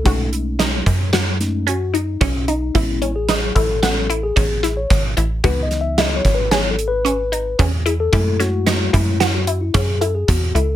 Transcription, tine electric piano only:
<<
  \new Staff \with { instrumentName = "Tine electric piano" } { \time 5/4 \key cis \minor \tempo 4 = 112 a'8 r2 r8 fis'8 dis'8 cis'8 dis'8 | e'8. gis'8. a'4~ a'16 gis'4 cis''8 r8. | \tuplet 3/2 { b'8 dis''8 e''8 dis''8 cis''8 b'8 cis''8 a'8 b'8~ } b'4~ b'16 r16 gis'16 a'16~ | a'8 fis'4 r8. fis'8 e'16 gis'8 a'16 gis'16 fis'8 a'8 | }
  \new Staff \with { instrumentName = "Tine electric piano" } { \time 5/4 \key cis \minor <gis a cis' dis'>4. r4 <gis a cis' dis'>8 r2 | <gis b cis'>8 r4. <gis b cis'>8 r2 r8 | <e b dis'>4. r8 <e b dis'>8 r2 r8 | <gis a e'>4. <gis a e'>8 r2. | }
>>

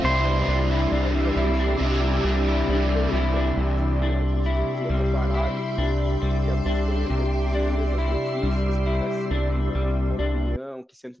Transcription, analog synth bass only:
\new Staff \with { instrumentName = "Analog synth bass" } { \clef bass \time 4/4 \key c \major \tempo 4 = 68 c,8 c,8 c,8 c,8 c,8 c,8 c,8 c,8 | c,4~ c,16 r16 c,8. r16 c,8 c,8 c,8 | c,4~ c,16 r16 c,8. r16 c,8 c,8 c,8 | }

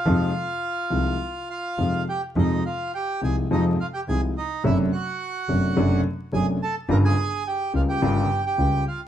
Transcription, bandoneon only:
\new Staff \with { instrumentName = "Bandoneon" } { \time 4/4 \key f \minor \tempo 4 = 106 <f' f''>2~ <f' f''>8 <f' f''>4 <g' g''>8 | <ees' ees''>8 <f' f''>8 <g' g''>8 <aes' aes''>8 <ees' ees''>8 <f' f''>16 <g' g''>16 <aes' aes''>8 <ees' ees''>8 | <e' e''>8 <fis' fis''>2 r8 <aes' aes''>8 <a' a''>8 | <bes' bes''>16 <aes' aes''>8. <g' g''>8 <f' f''>16 <g' g''>4 <g' g''>8. <f' f''>8 | }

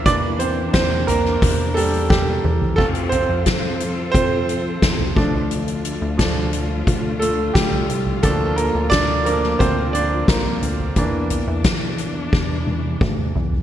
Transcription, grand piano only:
<<
  \new Staff \with { instrumentName = "Grand piano" } { \time 4/4 \key d \minor \tempo 4 = 88 d''8 <c' c''>8 <c' c''>8 <bes bes'>4 <g a'>8 <g g'>4 | a'8 <c' c''>4 r8 <c' c''>4. r8 | r2 r8 <a a'>8 <g g'>4 | <a a'>8 <bes bes'>8 <d' d''>8 bes'8 <c' c''>8 <d' d''>8 <bes bes'>8. r16 |
r1 | }
  \new Staff \with { instrumentName = "Grand piano" } { \time 4/4 \key d \minor <e bes d'>4. r2 r8 | <a c' f'>2.~ <a c' f'>8 <f a d'>8 | r4 <f a d'>8 r2 r8 | <f bes d'>4. <f bes d'>8 r2 |
<e bes d'>8 r2. r8 | }
>>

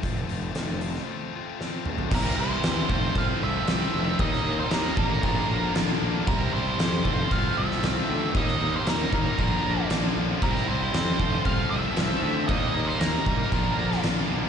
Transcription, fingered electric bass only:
\new Staff \with { instrumentName = "Fingered electric bass" } { \clef bass \time 4/4 \key f \major \tempo 4 = 116 f,,8 f,,8 f,,4 r2 | c,8 c,8 e,8 f,,8 c,8 c,8 c,8 f,,8 | ees,8 ees,8 ees,8 a,,8 bes,,8 bes,,8 bes,,8 bes,,8 | c,8 c,8 f,8 f,,8 c,8 c,8 c,8 d,8 |
ees,8 ees,8 ees,8 ees,8 bes,,8 bes,,8 bes,,8 bes,,8 | c,8 c,8 f,8 f,,8 c,8 c,8 c,8 d,8 | ees,8 ees,8 ees,8 c,8 bes,,8 bes,,8 bes,,8 b,,8 | }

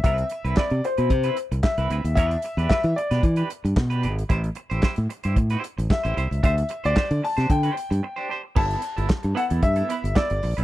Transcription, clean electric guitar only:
\new Staff \with { instrumentName = "Clean electric guitar" } { \time 4/4 \key g \major \tempo 4 = 113 <c' e' b'>16 r8 <c' e' b'>16 <c' e' b'>16 r8 <c' e' b'>16 r16 <c' e' b'>16 r8. <c' e' b'>16 <c' e' b'>16 r16 | <d' g' b'>16 r8 <d' g' b'>16 <d' g' b'>16 r8 <d' g' b'>16 r16 <d' g' b'>16 r8. <d' g' b'>16 <d' g' b'>16 r16 | <e' g' c''>16 r8 <e' g' c''>16 <e' g' c''>16 r8 <e' g' c''>16 r16 <e' g' c''>16 r8. <e' g' c''>16 <e' g' c''>16 r16 | <d' g' c''>16 r8 <d' g' c''>16 <d' g' c''>16 r8 <d' g' c''>16 r16 <d' g' c''>16 r8. <d' g' c''>16 <d' g' c''>16 r16 |
<b e' a'>8 r16 <b e' a'>16 r8 <b e' a'>16 <b e' a'>16 r16 <b e' a'>16 <b e' b'>16 r16 <b e' a'>16 r8 <b e' b'>16 | }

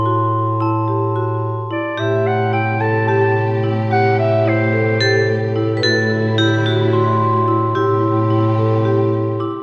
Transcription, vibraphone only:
\new Staff \with { instrumentName = "Vibraphone" } { \time 7/8 \key a \dorian \tempo 4 = 109 a'2. r8 | g'2.~ g'8~ | g'2 a'4~ a'16. b'32 | a'4 g'8 fis'2 |
e'2. r8 | }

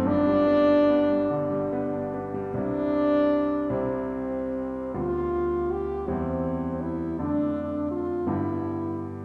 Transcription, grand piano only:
\new Staff \with { instrumentName = "Grand piano" } { \clef bass \time 6/8 \key c \major \tempo 4. = 52 <g,, g,>16 g16 b16 d'16 b16 g16 d16 g16 b16 d'16 b16 g16 | <c, g c' e'>4. <c, g c' e'>4. | <d, g b f'>4. <e, g c' e'>4. | <f, d a d'>4. <g, d g b>4. | }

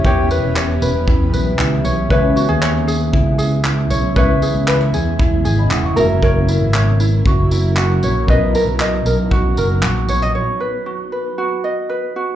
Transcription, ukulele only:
\new Staff \with { instrumentName = "Ukulele" } { \time 4/4 \key b \major \tempo 4 = 116 <e' g' b' cis''>8 b'8 cis''8 b'8 e'8 b'8 e'8 cis''8 | <b' cis''>8 fis'16 gis'16 cis''8 gis'8 e'8 gis'8 e'8 cis''8 | <b' cis''>8 gis'8 b'16 cis''16 gis'8 e'8 gis'8 e'8 ais'8 | <ais' cis''>8 e'8 cis''8 e'8 fis'8 e'8 fis'8 cis''8 |
<b' dis''>8 ais'8 dis''8 ais'8 fis'8 ais'8 fis'8 cis''16 dis''16 | cis''8 b'8 fis'8 b'8 fis'8 dis''8 b'8 fis'8 | }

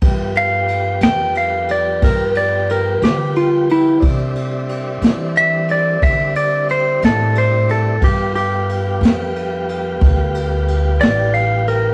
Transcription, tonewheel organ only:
\new Staff \with { instrumentName = "Tonewheel organ" } { \time 12/8 \key g \mixolydian \tempo 4. = 60 <f g b g'>1. | <g c' d' e'>1. | <g b f' g'>1. | }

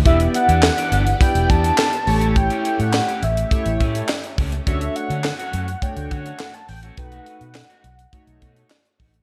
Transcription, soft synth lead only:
\new Staff \with { instrumentName = "Soft synth lead" } { \time 4/4 \key e \dorian \tempo 4 = 104 e''8 fis''4. g''8 a''4. | g''8. fis''8. e''2 r8 | e''8 fis''4. g''16 g''16 fis''8. a''16 g''8 | fis''2. r4 | }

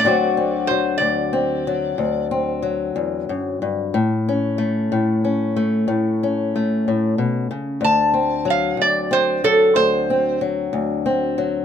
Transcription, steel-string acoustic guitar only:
\new Staff \with { instrumentName = "Steel-string acoustic guitar" } { \clef bass \time 12/8 \key d \mixolydian \tempo 4. = 62 << { <d fis c' fis'>8 c'8 fis4 c'8 fis4 c'8 fis2 | r8 cis'8 a4 cis'8 a4 cis'8 a2 | r8 c'8 fis4 c'8 fis4 c'8 fis4 c'8 fis8 | } \\ { d,4. d,4. d,4. e,8 fis,8 g,8 | a,4. a,4. a,4. a,8 b,8 cis8 | d,4. d,4. d,4. d,4. | } >> }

